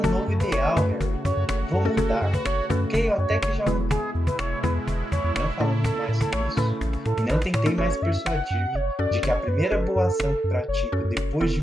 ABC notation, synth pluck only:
X:1
M:4/4
L:1/16
Q:1/4=124
K:F#m
V:1 name="Synth pluck"
[A,CFA]4 z2 [A,CFB]4- [A,CFB] z4 [A,CFA] | [A,CFG]4 z2 [A,CFA]4- [A,CFA] z3 [G,B,EG]2- | [G,B,EG]4 z2 [G,B,EG]4- [G,B,EG] z3 [A,CEA]2- | [A,CEA]4 z2 [A,CEA]4- [A,CEA] z4 [A,CEA] |
[CFA]4- [CFA] z4 z [CFA]4 z2 | [CFB]4- [CFB] z4 z [CFA]4 [B,EA]2 |]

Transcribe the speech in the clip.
um novo ideal, Harry. Vou mudar. Creio até que já mudei. Não falamos mais nisso e não tentei mais persuadir-me de que a primeira boa ação que pratico depois de